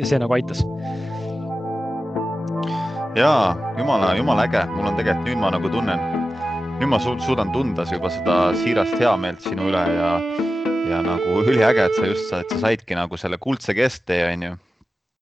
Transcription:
0.02 3.97 A2 medium
0.02 8.49 E3 medium
0.02 2.11 A3 medium
0.02 2.11 C4 medium
0.02 3.97 C4 medium
0.02 2.12 E4 medium
0.02 3.97 A4 medium
0.02 2.12 A4 medium
0.02 2.13 E5 medium
0.02 0.21 A5 medium
0.43 0.52 C6 medium
0.56 0.74 A5 medium
0.83 0.92 G5 medium
1.09 1.18 A5 medium
1.49 1.58 G5 medium
1.63 2.00 G5 medium
2.15 3.98 A3 medium
2.15 3.98 C4 medium
2.15 3.98 E4 medium
2.15 3.98 A4 medium
2.15 3.99 D5 medium
2.15 2.33 A5 medium
2.55 2.64 C6 medium
2.69 2.86 A5 medium
2.95 3.04 G5 medium
3.22 3.31 A5 medium
3.62 3.70 G5 medium
3.75 4.12 E5 medium
4.01 8.49 E2 medium
4.01 6.10 G#3 medium
4.01 6.10 B3 medium
4.01 8.49 B3 medium
4.01 6.10 E4 medium
4.01 8.49 G#4 medium
4.01 6.10 G#4 medium
4.01 8.49 B4 medium
4.28 4.46 G#5 medium
4.68 4.77 B5 medium
4.81 4.99 G#5 medium
5.08 5.17 G5 medium
5.34 5.43 G#5 medium
5.74 5.83 G5 medium
5.87 6.25 G5 medium
6.13 8.22 G#3 medium
6.13 8.22 B3 medium
6.13 8.22 E4 medium
6.13 8.22 G#4 medium
6.40 6.58 G#5 medium
6.80 6.89 B5 medium
6.94 7.11 G#5 medium
7.20 7.29 G5 medium
7.47 7.55 G#5 medium
7.87 7.95 G5 medium
8.00 8.37 E5 medium
8.26 8.53 G#3 soft
8.26 8.53 B3 soft
8.26 9.28 E4 loud
8.26 8.51 E4 soft
8.26 8.53 G#4 medium
8.52 8.84 A3 medium
8.52 8.84 C4 medium
8.52 8.84 E4 medium
8.52 8.84 A4 medium
8.93 9.35 A3 medium
8.93 9.35 C4 medium
8.93 9.35 E4 medium
8.93 9.35 A4 loud
9.45 9.77 A3 medium
9.45 9.77 C4 medium
9.45 9.77 E4 medium
9.45 9.77 A4 medium
9.59 9.84 D4 medium
9.85 10.28 A3 medium
9.85 10.28 C4 medium
9.85 10.40 D4 medium
9.85 10.28 E4 medium
9.85 10.28 A4 medium
10.39 10.60 A3 medium
10.39 10.60 C4 medium
10.39 10.65 E4 medium
10.39 10.60 E4 medium
10.39 10.60 A4 medium
10.65 10.97 A3 medium
10.65 10.97 C4 medium
10.65 11.20 E4 medium
10.65 10.97 E4 medium
10.65 10.97 B4 medium
11.04 11.47 A3 medium
11.04 11.47 C4 medium
11.04 11.47 E4 medium
11.04 11.47 A4 medium
11.18 12.51 A4 loud
11.58 11.89 A3 medium
11.58 11.89 C4 medium
11.58 11.89 E4 medium
11.58 11.90 A4 medium
11.98 12.40 A3 medium
11.98 12.40 C4 medium
11.98 12.40 E4 medium
11.98 12.40 A4 medium
12.51 12.71 G#3 medium
12.51 12.71 B3 medium
12.51 12.71 E4 medium
12.51 12.71 G#4 loud

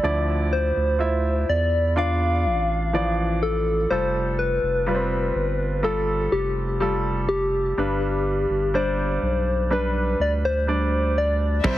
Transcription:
0.00 0.72 D2 medium
0.00 1.45 D3 medium
0.00 0.95 F3 medium
0.00 0.95 E4 medium
0.00 0.54 D5 medium
0.04 0.96 D5 medium
0.53 1.51 C5 medium
0.77 1.45 D2 medium
0.99 1.92 E4 medium
0.99 1.91 F4 medium
0.99 1.92 E5 medium
1.49 2.47 E2 medium
1.49 2.00 D5 medium
1.96 2.89 D4 medium
1.96 2.88 F4 medium
1.96 2.89 D5 medium
1.96 3.44 F5 loud
2.45 3.87 A1 medium
2.93 3.86 E3 medium
2.93 3.85 F3 medium
2.93 3.86 D5 medium
3.43 3.90 A4 medium
3.90 4.59 F1 medium
3.90 4.82 G3 medium
3.90 4.83 F4 medium
3.90 4.83 A4 medium
3.90 4.40 C5 loud
4.39 5.86 B4 medium
4.63 5.31 F1 medium
4.86 5.79 G3 medium
4.86 5.79 F4 soft
4.86 4.94 B4 medium
4.95 5.83 C4 medium
5.35 6.28 G1 medium
5.83 6.75 G3 medium
5.83 6.76 F4 medium
5.83 6.34 A4 medium
5.83 6.76 A4 medium
6.32 7.73 F1 loud
6.32 6.80 G4 medium
6.80 7.72 G3 medium
6.80 7.73 F4 soft
6.80 6.94 G4 medium
6.80 7.73 A4 medium
7.29 8.76 G4 medium
7.77 8.46 G1 medium
7.77 9.19 G2 medium
7.77 8.69 G3 medium
7.77 8.70 D4 medium
7.77 8.70 B4 medium
8.50 9.19 G1 medium
8.74 9.66 G3 medium
8.74 9.66 D4 soft
8.74 9.71 C5 medium
8.74 9.67 D5 medium
9.22 10.15 B1 medium
9.70 10.63 G3 medium
9.70 10.63 D4 medium
9.70 10.63 B4 medium
9.70 10.17 B4 medium
10.19 11.61 D2 medium
10.19 10.32 D5 medium
10.45 11.19 C5 medium
10.67 11.59 G3 soft
10.67 11.60 D4 medium
10.67 11.60 D5 medium
11.18 11.68 D5 medium
11.64 11.77 C2 medium
11.64 11.77 C3 medium
11.64 11.77 G3 medium
11.64 11.77 C4 medium
11.64 11.77 E4 medium
11.64 11.77 G4 medium
11.64 11.77 C5 medium
11.64 11.77 C5 loud
11.64 11.77 E5 medium
11.64 kick loud
11.64 crash medium

